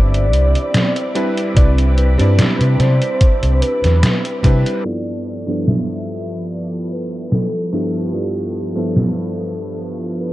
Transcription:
Already playing: G1 G3 C4 D4 E4 B4 D5 E5 B5 D6
0.14 closed hi-hat
0.33 C2, closed hi-hat
0.55 closed hi-hat
0.74 snare, closed hi-hat
0.96 closed hi-hat
1.15 G3 C4 D4 E4 B4, closed hi-hat
1.37 closed hi-hat
1.56 C2 G3 C4 D4 E4 B4 D5, kick, closed hi-hat
1.78 closed hi-hat
1.98 B4, closed hi-hat
2.18 G2 G3 C4 D4 E4 D5, closed hi-hat
2.39 snare, closed hi-hat
2.61 C3, closed hi-hat
2.80 C3 C5, snare, closed hi-hat
3.02 closed hi-hat
3.21 kick, closed hi-hat
3.43 C2, closed hi-hat
3.62 B4, closed hi-hat
3.84 E2, snare, closed hi-hat
4.03 snare, closed hi-hat
4.25 closed hi-hat
4.43 C3 G3 C4 D4 E4 B4, kick, closed hi-hat
4.66 closed hi-hat
4.84 G2 F3 B3 D4 E4 A4 B4 D5 E5 G5
5.47 G2 F3 B3 D4 E4 A4
5.68 E5, snare
6.50 D5
6.91 B4
7.32 A4, snare
7.72 G2 F3 B3 D4 E4 G4 A4
8.13 G2 F3 B3 D4 E4 A4 A5
8.75 G2 F3 B3 D4 E4 A4
8.96 snare
10.20 B4

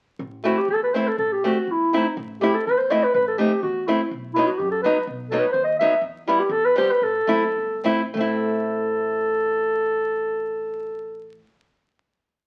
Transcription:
0.19 A1
0.44 A3 C4 E4 F#4
0.58 G4
0.68 E2 A4
0.83 B4
0.94 A3 C4 E4 C5
1.08 A4
1.18 A1 A4
1.33 G4
1.44 A3 C4 F#4 G4
1.67 E2 E4
1.93 A3 C4 D#4 E4
2.17 A1
2.41 A3 C4 E4 G4
2.54 A4
2.67 E2 B4
2.78 C5
2.90 A3 C4 E4 D#5
3.03 B4
3.14 A1 B4
3.28 A4
3.38 A3 C4 D#4 G4
3.62 E2 F#4
3.87 A3 C4 E4
4.11 B1
4.34 F#3 B3 E4
4.38 D#4
4.47 F#4
4.58 F#2 G4
4.71 A4
4.82 F#3 B3 D#4 B4
5.07 B1
5.30 F#3 B3 D#4 A4
5.39 B4
5.52 D#2 C5
5.64 D#5
5.79 F#3 B3 D#4 E5
6.01 E2
6.27 G3 B3 E4
6.39 G4
6.49 E2 A4
6.65 B4
6.76 G3 B3 G4 C5
6.91 B4
7.01 A1 A4
7.27 F#1 A3 C4 E4
7.56 G1
7.84 A1 A3 C4 E4
8.14 A1 A3 C4 A4
8.21 E4

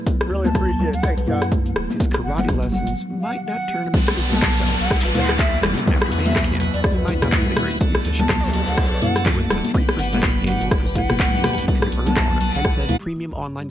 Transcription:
0.07 B3, kick, closed hi-hat, shaker
0.21 cross-stick, shaker
0.31 D2
0.44 B3 A5, high conga, low conga, shaker
0.55 F#3, kick, cross-stick, closed hi-hat, mid tom, high conga, shaker
0.69 F#3, high conga, shaker
0.79 F#3, low conga
0.93 D2 F#5, closed hi-hat, shaker
1.03 D2, kick, cross-stick, closed hi-hat, shaker
1.17 B1 B4, closed hi-hat, low conga, shaker
1.27 F#2 E4 F#5, mid tom, high conga
1.42 cross-stick, closed hi-hat, shaker
1.52 A3, kick, closed hi-hat, shaker
1.66 closed hi-hat, high conga, shaker
1.76 D1, cross-stick
1.90 high conga, shaker
2.00 B3, kick, closed hi-hat, shaker
2.14 cross-stick, closed hi-hat, shaker
2.24 G1 F#5
2.38 B3 F#5, closed hi-hat, high conga, low conga, shaker
2.48 F#3, kick, cross-stick, closed hi-hat, mid tom, high conga, shaker
2.63 F#3, closed hi-hat, high conga, shaker
2.72 F#3 F#5, low conga
2.87 G1, closed hi-hat, shaker
3.21 F#5
3.46 F#5
3.94 B3 D4 F#4 A4, kick, closed hi-hat, downlifter, low conga, shaker
4.08 cross-stick, shaker
4.18 B1, open hi-hat
4.32 B3 A5, closed hi-hat, high conga, low conga, shaker
4.42 F#3, kick, cross-stick, clap, closed hi-hat, mid tom, high conga, shaker
4.56 F#3, high conga, shaker
4.66 F#3 B3 D4 F#4 A4, open hi-hat
4.80 B1 F#5, closed hi-hat, shaker
4.91 B1, kick, cross-stick, closed hi-hat, shaker
5.05 A1 B4, shaker
5.14 D2 E4 F#5, mid tom, open hi-hat, high conga, low conga
5.29 cross-stick, closed hi-hat, shaker
5.39 A3 E5, kick, clap, closed hi-hat, shaker
5.53 high conga, shaker
5.63 F#1, cross-stick, open hi-hat, low conga
5.77 closed hi-hat, high conga, shaker
5.87 B3 E4 F#4 B4, kick, closed hi-hat, low conga, shaker
6.02 cross-stick, shaker
6.12 E2, open hi-hat
6.25 B3 E5, closed hi-hat, high conga, low conga, shaker
6.36 F#3, kick, cross-stick, clap, closed hi-hat, mid tom, high conga, shaker
6.50 F#3, high conga, shaker
6.60 F#3 B3 E4 F#4 B4, open hi-hat
6.74 E2 D5, closed hi-hat, shaker
6.84 E2 D5, kick, cross-stick, closed hi-hat, shaker
6.98 B4, shaker
7.08 E4, kick, open hi-hat
7.22 cross-stick, closed hi-hat, mid tom, high conga, shaker
7.32 A3, kick, clap, closed hi-hat, shaker
7.47 low conga, shaker
7.57 cross-stick, mid tom, open hi-hat, high conga
7.71 closed hi-hat, shaker
7.81 A3 B3 D4 F#4 A4, kick, closed hi-hat, low conga, shaker
7.95 cross-stick, shaker
8.05 D2, open hi-hat
8.19 B3 A5, closed hi-hat, high conga, low conga, shaker
8.29 F#3, kick, cross-stick, clap, closed hi-hat, mid tom, high conga, shaker
8.43 F#3, high conga, shaker
8.53 F#3 A3 D4 F#4 A4, open hi-hat
8.67 D2 F#5, closed hi-hat, shaker
8.78 D2, kick, cross-stick, closed hi-hat, shaker
8.92 B1 B4, shaker
9.02 F#2 E4 F#5, mid tom, open hi-hat, high conga, low conga
9.16 cross-stick, closed hi-hat, shaker
9.26 A3, kick, clap, closed hi-hat, shaker
9.40 high conga, shaker
9.50 D1, cross-stick, open hi-hat, low conga
9.64 closed hi-hat, high conga, shaker
9.74 B3 D4 G4 B4, kick, closed hi-hat, low conga, shaker
9.89 cross-stick, shaker
9.99 G1 F#5, open hi-hat
10.13 B3 F#5, closed hi-hat, high conga, low conga, shaker
10.23 F#3, kick, cross-stick, clap, closed hi-hat, mid tom, shaker
10.37 F#3, high conga, shaker
10.47 F#3 B3 D4 G4 B4 F#5, open hi-hat
10.61 G1, closed hi-hat, shaker
10.71 G1, kick, cross-stick, closed hi-hat, shaker
10.86 B4, shaker
10.95 E4 F#5, kick, open hi-hat
11.10 cross-stick, mid tom, open hi-hat, high conga, shaker
11.19 A3 F#5, kick, clap, closed hi-hat, shaker
11.34 low conga, shaker
11.44 cross-stick, mid tom, open hi-hat, high conga
11.58 closed hi-hat, shaker
11.68 B3 D4 F#4 A4, kick, closed hi-hat, low conga, shaker
11.82 cross-stick, shaker
11.92 B1, open hi-hat
12.06 B3 A5, closed hi-hat, high conga, low conga, shaker
12.16 F#3, kick, cross-stick, clap, closed hi-hat, mid tom, shaker
12.31 F#3, high conga, shaker
12.41 F#3 B3 D4 F#4 A4, open hi-hat
12.54 B1 F#5, closed hi-hat, shaker
12.65 B1, kick, cross-stick, closed hi-hat, shaker
12.79 A1 B4, shaker
12.89 D2 E4 F#5, mid tom, open hi-hat, high conga, low conga

